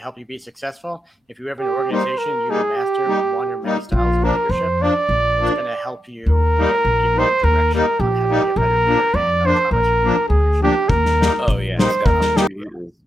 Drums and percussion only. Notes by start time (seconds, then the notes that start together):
10.89 kick
11.06 snare
11.22 snare
11.48 kick
11.79 snare
12.06 kick
12.21 snare
12.37 snare